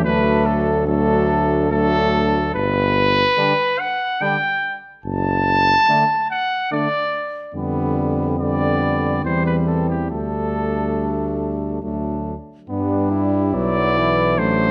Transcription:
0.04 2.54 D2 medium
0.04 0.87 F#3 medium
0.04 0.86 A3 medium
0.04 0.87 D4 medium
0.04 0.47 B4 loud
0.45 0.87 A4 loud
0.87 1.70 F#3 medium
0.87 1.70 A3 medium
0.87 1.69 D4 medium
0.87 1.69 A4 loud
1.71 2.53 F#3 medium
1.71 2.53 A3 medium
1.71 2.53 D4 medium
1.71 2.53 A4 loud
2.55 3.24 G1 loud
2.55 3.81 B4 loud
3.37 3.53 D3 medium
3.37 3.53 G3 medium
3.37 3.53 D4 medium
3.79 4.23 F#5 loud
4.20 4.37 D3 medium
4.20 4.37 G3 medium
4.20 4.36 D4 medium
4.20 4.77 G5 loud
5.05 5.74 F#1 loud
5.05 6.26 A5 loud
5.88 6.04 D3 medium
5.88 6.05 A3 medium
5.88 6.04 D4 medium
6.30 6.71 F#5 loud
6.71 6.87 D3 medium
6.71 6.88 A3 medium
6.71 6.87 D4 medium
6.71 7.54 D5 loud
7.54 9.21 F2 medium
7.54 8.36 D3 medium
7.54 8.36 G3 medium
7.54 8.35 B3 medium
8.39 9.26 D3 medium
8.39 9.23 G3 medium
8.39 9.23 B3 medium
8.39 9.21 D5 loud
9.24 10.12 E2 medium
9.24 10.10 E3 medium
9.24 10.09 G3 medium
9.24 10.08 C4 medium
9.24 9.46 C5 loud
9.46 9.56 B4 medium
9.67 9.88 A4 medium
9.90 10.10 G4 medium
10.10 11.82 D2 medium
10.10 11.84 G3 medium
10.10 11.80 A3 medium
10.10 11.80 D4 medium
10.10 11.80 A4 medium
11.82 12.36 D2 medium
11.82 12.37 F#3 medium
11.82 12.36 A3 medium
11.82 12.36 D4 medium
12.69 13.56 G2 medium
12.69 13.56 G3 medium
12.69 13.12 B3 medium
12.69 13.56 D4 loud
13.11 14.39 E4 medium
13.54 14.40 B1 medium
13.54 13.98 F#3 medium
13.54 14.38 B3 medium
13.54 14.40 D5 loud
13.97 14.40 E3 medium
14.38 14.71 A1 medium
14.38 14.71 F#3 medium
14.38 14.71 A3 medium
14.38 14.71 D4 medium
14.38 14.71 C5 loud

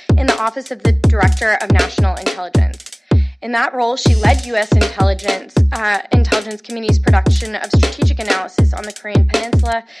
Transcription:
0.09 kick loud
0.28 snare loud
0.28 closed hi-hat medium
0.38 closed hi-hat medium
0.47 closed hi-hat medium
0.66 closed hi-hat medium
0.85 kick medium
0.85 closed hi-hat medium
1.04 kick loud
1.04 closed hi-hat medium
1.23 kick medium
1.23 closed hi-hat soft
1.27 closed hi-hat medium
1.32 closed hi-hat medium
1.37 closed hi-hat medium
1.42 closed hi-hat medium
1.60 closed hi-hat medium
1.70 kick loud
1.79 snare loud
1.79 closed hi-hat medium
1.98 kick medium
1.98 closed hi-hat medium
2.17 closed hi-hat medium
2.22 closed hi-hat medium
2.26 snare loud
2.26 closed hi-hat medium
2.31 closed hi-hat soft
2.55 kick loud
2.55 closed hi-hat medium
2.74 closed hi-hat soft
2.80 closed hi-hat medium
2.86 closed hi-hat medium
2.92 closed hi-hat medium
3.11 kick loud
4.06 kick loud
4.06 closed hi-hat medium
4.06 crash loud
4.25 kick medium
4.25 closed hi-hat soft
4.29 closed hi-hat medium
4.34 closed hi-hat medium
4.39 closed hi-hat medium
4.43 closed hi-hat medium
4.62 closed hi-hat medium
4.72 kick loud
4.81 snare loud
4.81 closed hi-hat medium
5.00 kick medium
5.00 closed hi-hat medium
5.19 closed hi-hat medium
5.24 closed hi-hat medium
5.28 snare loud
5.28 closed hi-hat medium
5.33 closed hi-hat soft
5.57 kick loud
5.57 closed hi-hat medium
5.76 closed hi-hat medium
5.94 closed hi-hat medium
6.13 kick loud
6.32 snare loud
6.32 closed hi-hat medium
6.41 closed hi-hat medium
6.51 closed hi-hat medium
6.70 closed hi-hat medium
6.89 kick loud
6.89 closed hi-hat medium
7.08 kick loud
7.08 closed hi-hat medium
7.26 kick medium
7.26 closed hi-hat soft
7.31 closed hi-hat medium
7.36 closed hi-hat medium
7.41 closed hi-hat medium
7.45 closed hi-hat medium
7.64 closed hi-hat medium
7.74 kick loud
7.83 snare loud
7.83 closed hi-hat medium
8.02 kick medium
8.02 closed hi-hat medium
8.21 closed hi-hat medium
8.25 closed hi-hat medium
8.30 snare loud
8.30 closed hi-hat medium
8.35 closed hi-hat soft
8.58 kick loud
8.58 closed hi-hat medium
8.77 closed hi-hat soft
8.84 closed hi-hat medium
8.90 closed hi-hat medium
8.96 closed hi-hat medium
9.15 kick loud
9.34 snare loud
9.34 closed hi-hat soft
9.43 closed hi-hat medium
9.53 kick medium
9.53 closed hi-hat soft
9.59 closed hi-hat soft
9.65 closed hi-hat medium

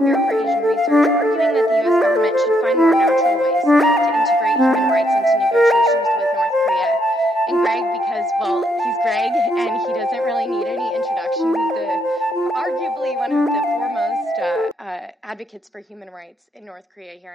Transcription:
0.00 0.16 C#4 medium
0.14 0.32 G5 medium
0.31 0.45 A4 medium
0.46 0.60 F5 medium
0.62 0.75 A4 medium
0.75 0.89 F5 medium
0.90 1.07 D4 loud
1.05 1.23 F5 medium
1.22 1.37 A4 medium
1.37 1.53 E5 medium
1.54 1.68 A4 medium
1.68 1.83 E5 medium
1.84 2.03 F4 medium
2.02 2.17 D5 medium
2.16 2.32 A4 medium
2.33 2.47 C5 medium
2.48 2.62 A4 medium
2.63 2.76 C5 medium
2.76 2.94 E4 medium
2.93 3.10 G5 medium
3.08 3.22 C5 medium
3.23 3.37 F5 medium
3.37 3.52 C5 medium
3.53 3.65 F5 medium
3.65 3.83 D4 loud
3.82 3.99 A#5 medium
3.97 4.11 F5 medium
4.12 4.27 A5 medium
4.27 4.43 F5 medium
4.43 4.57 A5 medium
4.58 4.76 C4 medium
4.74 4.91 A5 medium
4.89 5.04 E5 medium
5.05 5.21 G5 medium
5.22 5.38 E5 medium
5.39 5.53 G5 medium
5.53 5.73 A#4 loud
5.71 5.88 A#5 medium
5.87 6.02 D5 medium
6.04 6.19 A5 medium
6.20 6.35 D5 medium
6.36 6.51 A5 medium
6.52 6.70 C5 medium
6.68 6.86 A#5 medium
6.84 6.99 E5 medium
7.00 7.16 A5 medium
7.17 7.32 E5 medium
7.34 7.49 A5 medium
7.50 7.67 F4 medium
7.66 7.83 A5 medium
7.82 7.98 F5 medium
7.99 8.14 G5 medium
8.15 8.30 F5 medium
8.30 8.45 G5 medium
8.46 8.64 F4 medium
8.63 8.81 F5 medium
8.79 8.97 A5 medium
8.98 9.13 F5 medium
9.14 9.31 G5 medium
9.32 9.49 F5 medium
9.49 9.69 F4 medium
9.67 9.86 A5 soft
9.85 10.00 C5 medium
10.00 10.15 G5 soft
10.16 10.31 C5 medium
10.33 10.46 G5 medium
10.47 10.63 F4 medium
10.62 10.79 C5 soft
10.78 10.92 A5 soft
10.92 11.06 C5 medium
11.07 11.22 G5 soft
11.23 11.37 C5 soft
11.38 11.56 E4 medium
11.55 11.72 A#5 medium
11.70 11.86 C5 soft
11.86 12.02 A5 soft
12.03 12.18 C5 soft
12.19 12.33 A5 medium
12.34 12.52 F4 medium
12.50 12.67 A5 medium
12.65 12.81 C5 soft
12.81 12.97 G5 medium
12.99 13.14 C5 soft
13.14 13.29 G5 medium
13.29 13.49 D4 medium
13.47 13.65 A5 medium
13.64 13.79 F5 medium
13.80 13.94 G5 soft
13.95 14.09 F5 medium
14.10 14.24 G5 medium
14.25 14.42 E5 medium
14.40 14.57 C5 medium
14.56 14.70 A4 medium

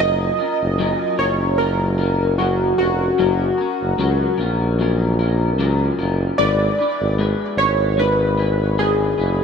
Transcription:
0.00 0.30 F#1 medium
0.00 0.38 F#3 medium
0.00 0.38 C#4 medium
0.00 0.39 F4 medium
0.00 0.37 A#4 medium
0.00 1.23 D#5 loud
0.39 0.78 C#4 soft
0.39 0.79 F4 soft
0.39 0.79 A#4 medium
0.62 0.94 F#1 medium
0.79 1.19 F#3 medium
0.79 1.19 C#4 medium
0.79 1.18 F4 medium
0.79 1.17 A#4 medium
1.18 2.74 F#1 medium
1.18 1.58 C#4 soft
1.18 1.59 F4 soft
1.18 1.58 A#4 medium
1.18 1.60 C#5 medium
1.58 1.98 F#3 medium
1.58 1.99 C#4 medium
1.58 1.98 F4 medium
1.58 2.34 A#4 medium
1.58 1.97 A#4 medium
1.98 2.38 C#4 soft
1.98 2.39 F4 soft
1.98 2.38 A#4 soft
2.38 2.78 F#3 medium
2.38 2.79 C#4 medium
2.38 2.77 F#4 medium
2.38 2.77 A#4 medium
2.78 3.10 F1 medium
2.78 3.18 C#4 soft
2.78 4.34 F#4 medium
2.78 3.18 A#4 soft
3.18 3.50 F#1 medium
3.18 3.58 F#3 medium
3.18 3.59 C#4 medium
3.18 3.57 A#4 medium
3.58 3.98 C#4 soft
3.58 3.98 A#4 medium
3.82 3.95 F#1 medium
3.98 4.30 C#2 medium
3.98 4.38 F#3 medium
3.98 4.39 C#4 medium
3.98 4.36 A#4 medium
4.38 5.59 A#1 medium
4.38 4.79 C#4 soft
4.38 4.78 F4 medium
4.38 4.78 A#4 medium
4.79 5.18 F#3 medium
4.79 5.19 C#4 medium
4.79 5.19 F4 medium
4.79 5.18 A#4 medium
5.19 5.58 C#4 soft
5.19 5.59 F4 soft
5.19 5.58 A#4 medium
5.58 5.90 C#2 medium
5.58 5.98 F#3 medium
5.58 5.99 C#4 medium
5.58 5.99 F4 medium
5.58 5.97 A#4 medium
5.97 6.29 F#1 medium
5.97 6.38 C#4 soft
5.97 6.39 F4 medium
5.97 6.38 A#4 medium
6.38 6.70 G#1 loud
6.38 6.78 G#3 medium
6.38 6.78 D4 medium
6.38 6.79 E4 medium
6.38 6.77 B4 medium
6.38 7.14 D5 loud
6.79 7.18 D4 soft
6.79 7.19 E4 soft
6.79 7.18 B4 medium
7.01 7.33 G#1 medium
7.19 7.58 G#3 medium
7.19 7.58 D4 medium
7.19 7.58 E4 medium
7.19 7.56 B4 medium
7.57 9.13 G#1 medium
7.57 7.97 D4 soft
7.57 7.98 E4 soft
7.57 7.98 B4 medium
7.57 7.99 C#5 loud
7.97 8.37 G#3 medium
7.97 8.38 D4 medium
7.97 8.38 E4 medium
7.97 8.81 B4 medium
7.97 8.36 B4 medium
8.38 8.78 D4 soft
8.38 8.78 E4 medium
8.38 8.77 B4 medium
8.78 9.18 G#3 medium
8.78 9.18 D4 medium
8.78 9.18 E4 medium
8.78 9.44 G#4 medium
8.78 9.17 B4 medium
9.18 9.44 F#1 medium
9.18 9.44 D4 soft
9.18 9.44 E4 medium
9.18 9.44 B4 medium

